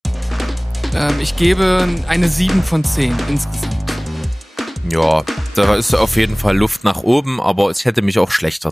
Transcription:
<<
  \new Staff \with { instrumentName = "Analog synth bass" } { \clef bass \time 4/4 \key bes \phrygian \tempo 4 = 172 bes,,4. bes,,2 f,,8 | ees,,4. ees,,2 r8 | aes,,4. aes,,2 ees,8 | r1 |
ees,,16 r8 ees,,2~ ees,,16 r4 | r1 | }
  \new DrumStaff \with { instrumentName = "Drums" } \drummode { \time 4/4 <hh bd>16 <hh sn>16 hh16 sn16 <hh sn>16 sn16 hh8 hh16 <hh sn>16 <hh bd>16 hh16 <hh sn>16 sn16 <hh hho>16 sn16 | <hh bd>16 <hh sn>16 hh8 <hh sn>16 sn16 <hh bd>8 hh16 <hh sn>16 hh16 hh16 <hh sn>16 <bd sn>16 hh16 hh16 | <hh bd>16 <hh sn>16 hh16 sn16 <hh sn>16 sn16 hh8 hh16 <hh sn>16 <hh bd>16 hh16 <hh sn>16 sn16 <hh hho>16 sn16 | <hh bd>16 hh16 hh8 <hh sn>16 sn16 <hh bd>8 hh16 <hh sn>16 hh16 hh16 <hh sn>16 <bd sn>16 hh8 |
<bd sn>8. <cymc bd>16 r4 r4 r4 | r4 r4 r4 r4 | }
>>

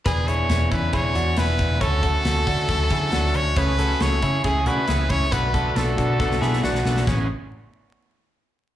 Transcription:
<<
  \new Staff \with { instrumentName = "Trumpet" } { \time 4/4 \key a \major \tempo 4 = 137 gis'8 cis''4 b'8 cis''4 b'4 | a'2.~ a'8 cis''8 | b'4 cis''4 gis'8 b'4 cis''8 | b'4 a'2 r4 |
r1 | }
  \new Staff \with { instrumentName = "Clean electric guitar" } { \time 4/4 \key a \major <gis' b'>8 <e' gis'>4 <cis' e'>8 <e' gis'>8 <d' fis'>8 <b e'>4 | <a' cis''>8 <fis' a'>4 <d' fis'>8 <fis' a'>8 <e' gis'>8 <d' fis'>4 | <a' cis''>8 <fis' a'>4 <cis' e'>8 <e' gis'>8 <d' fis'>8 <cis' e'>4 | <fis' b'>8 <fis' a'>4 <d' fis'>8 <fis' a'>8 <e' gis'>8 <d' fis'>4 |
cis'8 r2. r8 | }
  \new Staff \with { instrumentName = "Transistor combo organ" } { \time 4/4 \key a \major << { r1 | r1 | r1 | r2 r8 b''8 fis''4 |
r1 | } \\ { r1 | r1 | <a cis' gis'>8 <a cis' gis'>8 <a cis' gis'>8 <a cis' gis'>8 <a cis' gis'>8 <a cis' gis'>8 <a cis' gis'>8 <a cis' gis'>8 | <b d' a'>8 <b d' a'>8 <b d' a'>8 <b d' a'>8 <b d' a'>8 <b d' a'>8 <b d' fis'>8 <b d' a'>8 |
<b cis' gis'>8 r2. r8 | } >> }
  \new Staff \with { instrumentName = "Overdriven electric guitar" } { \time 4/4 \key a \major <e b d' gis'>8 <b d' gis'>8 <e b d' gis'>8 <b d' gis'>8 <e b d' gis'>4 <e b d' gis'>4 | <d fis a cis' fis'>8 <a cis' fis'>8 <fis a cis' fis'>8 <a cis' fis'>8 <d fis a cis' fis'>4 <fis a cis' fis'>8 <a cis' fis'>8 | <cis e a cis' gis'>8 <a cis' gis'>8 <e a cis' gis'>8 <a cis' gis'>8 <cis e a cis' gis'>4 <e a cis' gis'>8 <a cis' gis'>8 | <b, fis a d' fis'>8 <a d' fis'>8 <fis a d' fis'>8 <a d' fis'>8 <b, fis a d' fis'>4 <fis a d' fis'>8 <a d' fis'>8 |
<a b e' gis' cis''>8 r2. r8 | }
  \new Staff \with { instrumentName = "Picked electric bass" } { \clef bass \time 4/4 \key a \major e,,4 e,,8 e,8 e,,8 e,8 e,,8 e,,8 | d,4 d,8 d8 d,8 d8 d,8 d,8 | cis,4 cis,8 cis8 cis,8 cis8 cis,8 cis,8 | b,,4 b,,8 b,8 b,,8 b,8 b,,8 b,,8 |
a,,8 r2. r8 | }
  \new DrumStaff \with { instrumentName = "Drums" } \drummode { \time 4/4 <hh bd>8 hh8 <hh sn>8 <hh bd>8 <hh bd>8 hh8 <hh sn>8 <hh bd>8 | <hh bd>8 <hh bd>8 <hh sn>8 <hh bd>8 <hh bd>8 <hh bd>8 <hh sn>8 hh8 | <hh bd>8 hh8 <hh sn>8 <hh bd>8 <hh bd>8 hh8 <hh sn>8 <hh bd>8 | <hh bd>8 <hh bd>8 <hh sn>8 <hh bd>8 <bd sn>16 sn16 sn16 sn16 sn16 sn16 sn16 sn16 |
<bd sn>4 r4 r4 r4 | }
>>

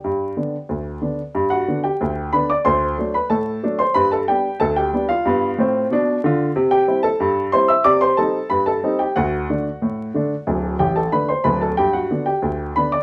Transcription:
<<
  \new Staff \with { instrumentName = "Upright piano" } { \time 2/4 \key g \major \tempo 4 = 92 <g' g''>4. r8 | r16 <fis' fis''>8 <g' g''>8. <b' b''>16 <d'' d'''>16 | <c'' c'''>8. <b' b''>16 <a' a''>8. <c'' c'''>16 | <b' b''>16 <a' a''>16 <g' g''>8 <a' a''>16 <g' g''>8 <f' f''>16~ |
<f' f''>2 | r16 <g' g''>8 <a' a''>8. <c'' c'''>16 <e'' e'''>16 | <d'' d'''>16 <c'' c'''>16 <a' a''>8 <b' b''>16 <a' a''>8 <g' g''>16 | <fis' fis''>2~ |
<fis' fis''>8 <g' g''>16 <a' a''>16 <b' b''>16 <c'' c'''>16 <b' b''>16 <a' a''>16 | <g' g''>16 <fis' fis''>8 <g' g''>8. <b' b''>16 <d'' d'''>16 | }
  \new Staff \with { instrumentName = "Upright piano" } { \clef bass \time 2/4 \key g \major g,8 <d b d'>8 d,8 <d b d'>8 | g,8 <d b d'>8 d,8 <d b d'>8 | d,8 <fis a d'>8 a,8 <fis a d'>8 | g,8 <g b d'>8 d,8 <g b d'>8 |
<g, b>8 <a, c'>8 <b, d'>8 <d f'>8 | c8 <g c' e'>8 g,8 <g c' e'>8 | c8 <g c' ees'>8 g,8 <g c' ees'>8 | d,8 <d a d'>8 a,8 <d a d'>8 |
<d,, d,>8 a,,8 <d a d'>8 <d,, d,>8 | g,8 <d b d'>8 d,8 <d b d'>8 | }
>>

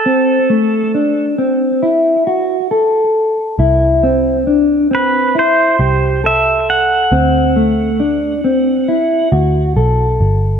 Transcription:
<<
  \new Staff \with { instrumentName = "Pedal steel guitar" } { \time 4/4 \key d \mixolydian \tempo 4 = 68 a'4 r2. | r4. b'8 c''4 e''8 fis''8~ | fis''2~ fis''8 r4. | }
  \new Staff \with { instrumentName = "Clean electric guitar" } { \time 4/4 \key d \mixolydian c'8 a8 d'8 c'8 e'8 fis'8 a'4 | e'8 c'8 d'8 c'8 e'8 g'8 a'4 | c'8 a8 d'8 c'8 e'8 fis'8 a'4 | }
  \new Staff \with { instrumentName = "Picked electric bass" } { \clef bass \time 4/4 \key d \mixolydian r1 | c,2~ c,8 c,4. | d,2~ d,8 d,8 b,,8 g,,8 | }
>>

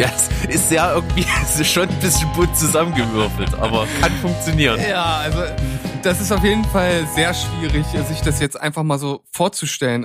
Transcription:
<<
  \new Staff \with { instrumentName = "Glockenspiel" } { \time 4/4 \key aes \major \tempo 4 = 114 r1 | c'''1~ | c'''1 | b''1 | }
  \new Staff \with { instrumentName = "Upright piano" } { \time 4/4 \key aes \major e''2. r4 | aes''4. g''4. ees''4 | ees''4 f''4 ees''4. r8 | gis''4. ges''4. dis''4 | }
  \new Staff \with { instrumentName = "Overdriven electric guitar" } { \time 4/4 \key aes \major <e gis b dis' gis'>8 <b dis' gis'>8 <gis b dis' gis'>8 <b dis' gis'>8 <e gis b dis' gis'>8 <b dis' gis'>8 <gis b dis' gis'>8 <b dis' gis'>8 | <aes c' ees' g'>8 <c' ees' g'>8 <aes c' ees' g'>8 <c' ees' g'>8 <aes c' ees' g'>8 <c' ees' g'>8 <aes c' ees' g'>8 <c' ees' g'>8 | <aes c' ees' g'>8 <c' ees' g'>8 <aes c' ees' g'>8 <c' ees' g'>8 <aes c' ees' g'>8 <c' ees' g'>8 <aes c' ees' g'>8 <c' ees' g'>8 | <e gis b dis' gis'>8 <b dis' gis'>8 <gis b dis' gis'>8 <b dis' gis'>8 <e gis b dis' gis'>8 <b dis' gis'>8 <gis b dis' gis'>8 <b dis' gis'>8 | }
  \new Staff \with { instrumentName = "Clean electric guitar" } { \time 4/4 \key aes \major <b gis'>8 b4 b8 gis'8 b8 des'16 dis'16 b8 | c'8 c'8 ees'8 c'8 f'16 g'16 c'8 ees'8 c'8 | <c' g'>8 c'8 ees'8 c'8 g'8 c'8 ees'8 c'8 | <b gis'>8 b8 dis'8 b8 gis'8 b8 des'16 dis'16 b8 | }
  \new Staff \with { instrumentName = "Picked electric bass" } { \clef bass \time 4/4 \key aes \major e,,8 e,,8. r16 e,,2 ges,,8 | aes,,8 aes,,8. r16 aes,,8 bes,,8 c,8 aes,,8 g,,8 | aes,,8 aes,,8. r16 aes,,2 f,,8 | e,,8 e,,8. r16 e,,8 gis,,8 b,,8 gis,,8 ges,,8 | }
  \new DrumStaff \with { instrumentName = "Drums" } \drummode { \time 4/4 <hho hhp>8 <hho hhp bd>8 <hho hhp sn>8 <hho hhp>8 <hho hhp bd>8 <hho hhp bd>8 sn8 sn16 sn16 | <cymc bd>8 <hho hhp bd>8 <hho hhp sn>8 <hho hhp>8 <hho hhp>8 <hho hhp bd>8 <hho hhp sn>8 <hho hhp bd>8 | <hho hhp>8 <hho hhp bd>8 <hho hhp sn>8 <hho hhp>8 <hho hhp bd>8 <hho hhp bd>8 <hho hhp sn>8 <hho hhp>8 | <hho hhp bd>8 <hho hhp bd>8 <hho hhp sn>8 <hho hhp>8 <hho hhp>8 <hho hhp bd>8 <hho hhp sn>8 <hho hhp bd>8 | }
>>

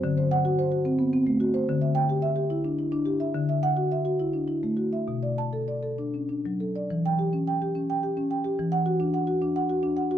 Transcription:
\new Staff \with { instrumentName = "Marimba" } { \time 3/4 \key e \minor \tempo 4 = 108 << { r8 fis''8 r2 | r8 g''8 r2 | r8 fis''8 r2 | r8 a''8 r2 |
r16 g''8 r2 r16 | r16 fis''8 r2 r16 | } \\ { d16 c''8 fis'16 c''16 fis'16 c'16 b16 c'16 a16 fis'16 c''16 | d16 e''8 g'16 e''16 g'16 e'16 d'16 e'16 d'16 g'16 e''16 | d16 e''8 fis'16 e''16 fis'16 e'16 d'16 e'16 a16 fis'16 e''16 | b,16 d''8 a'16 d''16 a'16 d'16 cis'16 d'16 fis16 a'16 d''16 |
e8 g'16 cis'16 g''16 g'16 cis'16 g''16 g'16 cis'16 g''16 g'16 | e8 fis'16 d'16 fis''16 fis'16 d'16 fis''16 fis'16 d'16 fis''16 fis'16 | } >> }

